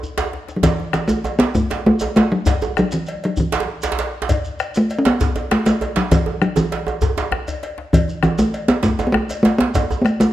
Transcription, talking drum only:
Already playing: A3
0.56 F#3
0.64 E3
0.93 E3
1.08 A3
1.39 B3
1.55 A3
1.86 A3
2.16 A3
2.32 F#3
2.79 F#3
2.93 E3
3.25 F#3
3.40 E3
4.77 A3
4.99 C#4
5.06 B3
5.52 A3
5.66 A3
5.97 F#3
6.12 E3
6.42 F#3
6.57 E3
7.93 E3
8.23 E3
8.39 A3
8.68 B3
8.83 A3
9.07 B3
9.12 A3
9.43 A3
9.58 B3
10.02 A3 B3
10.20 A3

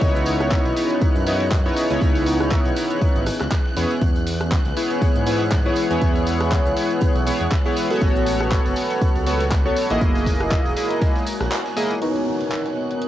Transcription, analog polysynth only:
Already playing: B3 D#4 E4 C#5
0.77 B3 D#4 E4 C#5
1.27 B3 D#4 E4 C#5
1.66 B3 D#4 E4 C#5
1.90 B3 D#4 E4 C#5
2.76 B3 D#4 E4 C#5
3.77 B3 E4 G#4 C#5
4.76 B3 E4 G#4 C#5
5.26 B3 E4 G#4 C#5
5.65 B3 E4 G#4 C#5
5.90 B3 E4 G#4 C#5
6.76 B3 E4 G#4 C#5
7.26 B3 E4 G#4 C#5
7.65 B3 E4 G#4 C#5
7.90 B3 F#4 A4 C#5
8.76 B3 F#4 A4 C#5
9.26 B3 F#4 A4 C#5
9.65 B3 F#4 A4 C#5
9.90 A#3 E4 G#4 D#5
10.76 A#3 E4 G#4 D#5
11.76 A#3 E4 G#4 D#5
12.01 B3 D#4 A#4 C#5

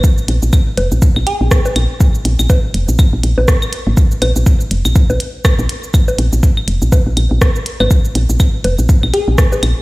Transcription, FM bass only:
0.28 A#1
0.43 A#1
0.78 F1
0.92 A#1
1.16 A#1
1.41 A#1
1.76 A#1
2.25 A#1
2.39 A#1
2.74 F1
2.88 A#1
3.13 A#1
3.23 A#1
3.38 A#1
3.87 G#1
4.22 A#1
4.36 A#1
4.71 F1
4.85 A#1
5.10 A#1
5.59 A#1
6.18 A#1
6.33 A#1
6.68 F1
6.82 A#1
7.06 A#1
7.17 A#1
7.31 A#1
7.80 G#1
8.15 A#1
8.29 A#1
8.64 F1
8.79 A#1
9.03 A#1
9.28 A#1
9.63 A#1

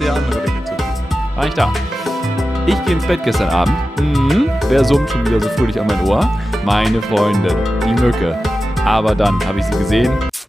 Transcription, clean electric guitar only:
0.00 E4 C5
0.16 D4 B4
0.48 E4 B4
0.80 E4 C5
1.44 F4 D5
1.92 E4 C5
2.24 D4 B4
2.71 D4 B4
2.88 C4 A4
3.03 E4 B4
3.35 E4 C5
3.51 C4 A4
3.67 B3 G4
4.31 E4 B4
5.11 E4 C5
5.26 C4 A4
5.58 C4 A4
5.90 E4 C5
6.54 F4 D5
7.03 E4 C5
7.34 C4 A4
7.82 C4 A4
7.98 B3 G4
8.14 C4 A4
8.45 E4 C5
8.62 C4 A4
8.77 C4 G4
9.41 E4 C5
10.22 E4 C5

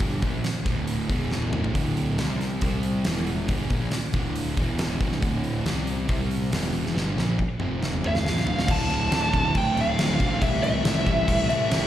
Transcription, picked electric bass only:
0.00 G1
0.22 A#1
0.45 muted picked electric bass stroke
0.65 D1
1.10 E1
1.54 D1
1.75 D1
2.20 C2
2.62 C2
3.06 E1
3.49 G1
3.70 A#1
3.93 muted picked electric bass stroke
4.14 D1
4.57 E1
5.01 D1
5.22 D1
5.66 C2
6.09 C2
6.51 E1
6.96 G1
7.17 A#1
7.39 muted picked electric bass stroke
7.61 F1
8.03 A1
8.24 A#1
8.45 D1
8.68 D1
8.89 D1
9.10 D1
9.33 D1
9.55 D1
9.77 D1
9.99 D1
10.20 B1
10.42 C2
10.64 C2
10.84 C2
11.07 C2
11.28 C2
11.50 C2
11.70 C2

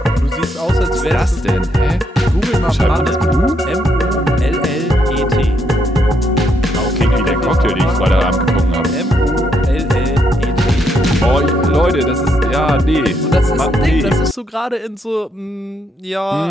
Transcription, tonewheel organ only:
0.05 B4 C#5 F5
0.31 B4 C#5 F5
0.69 F#4 A#4 F5
1.10 F#4 A#4 F5
1.48 F#4 A#4 F5
1.74 F#4 A#4 F5
2.16 F#4 A#4 F5
2.53 F#4 A#4 F5
2.79 F#4 C#5 F5
3.58 F#4 C#5 F5
3.85 F#4 C#5 F5
4.26 F#4 C#5 F5
4.53 F#4 C#5 F5
4.90 G#4 C5 F#5
5.32 G#4 C5 F#5
5.69 G#4 C5 F#5
5.96 G#4 C5 F#5
6.37 G#4 C5 F#5
6.74 G#4 C5 F#5
7.01 B4 C#5 F5
7.79 B4 C#5 F5
8.06 B4 C#5 F5
8.48 B4 C#5 F5
8.74 B4 C#5 F5
9.11 F#4 A#4 F5
9.53 F#4 A#4 F5
9.90 F#4 A#4 F5
10.16 F#4 A#4 F5
10.57 F#4 A#4 F5
10.95 F#4 A#4 F5
11.21 F#4 C#5 F5
12.00 F#4 C#5 F5
12.27 F#4 C#5 F5
12.68 F#4 C#5 F5
12.95 F#4 C#5 F5
13.32 G#4 C5 F#5
13.74 G#4 C5 F#5
14.11 G#4 C5 F#5

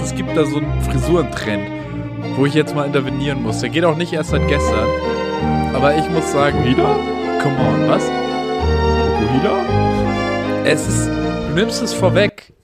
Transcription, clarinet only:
4.29 C5
5.04 A#4
5.40 G4
6.14 F4
6.50 F#4
7.22 F4
7.58 D#4
7.92 F#4
8.63 A#4
9.16 G#4
9.35 G4
9.68 G#4
10.05 F4
10.44 D#4
10.83 D#4
11.61 D4

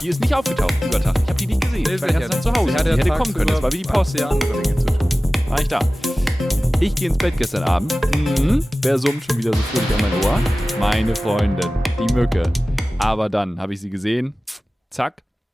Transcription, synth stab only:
0.46 F3 C4 C5
0.82 F3 C4 C5
2.32 F3 C4 C5
2.68 F3 C4 C5
4.18 F3 C4 C5
4.54 F3 C4 C5
6.04 F3 C4 C5
6.40 F3 C4 C5
7.90 F3 C4 C5
8.26 F3 C4 C5
9.76 F3 C4 C5
10.12 F3 C4 C5
11.62 F3 C4 C5
11.98 F3 C4 C5

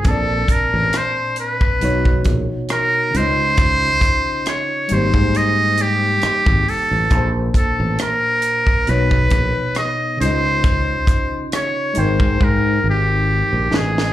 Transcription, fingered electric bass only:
0.05 A#1
0.74 A1
1.83 B1
2.26 A#1
3.14 C#2
4.91 G#1
5.14 G#2
6.24 muted fingered electric bass stroke
6.47 G#1
6.91 A1
7.11 A#1
7.80 A1
8.89 B1
9.32 A#1
10.21 C#2
11.97 G#1
12.20 G#2
12.41 G#2
12.84 G#1
13.53 A#1
13.72 A1

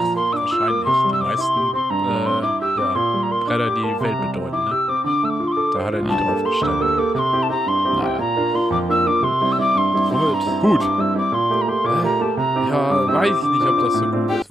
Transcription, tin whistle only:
Already playing: A#5
0.16 C6
0.32 D6 E6
0.51 E6
0.68 D6
0.85 C6
1.13 E6
1.21 D6
1.37 C6 D6
1.74 C6
1.90 A#5
2.26 C6
2.42 D6
2.61 E6
2.77 D6
2.95 C6
3.23 A#5
3.32 C6
3.48 D6
3.83 A5
4.00 C6
4.04 A#5
4.53 D6
4.71 E6
4.89 D6
5.05 D6
5.25 E6
5.30 D6
5.47 C6
5.52 D6
6.10 A5
6.45 C6
6.63 E6
6.67 D6
6.82 E6
6.98 D6
7.15 C6 D6
7.42 A5
7.51 A#5
7.68 C6
8.03 G5
8.20 A#5
8.55 C6
8.72 D6
8.90 E6
9.07 D6
9.24 C6
9.52 E6
9.60 D6
9.77 C6
10.13 C6
10.29 C6
10.34 A#5
10.65 C6
10.81 D6
11.00 E6
11.17 D6
11.34 C6
11.61 A#5
11.69 C6
11.86 D6
12.05 A#5
12.21 A5
12.38 A#5
12.90 D6
13.08 E6
13.25 D6
13.42 D6
14.29 G5

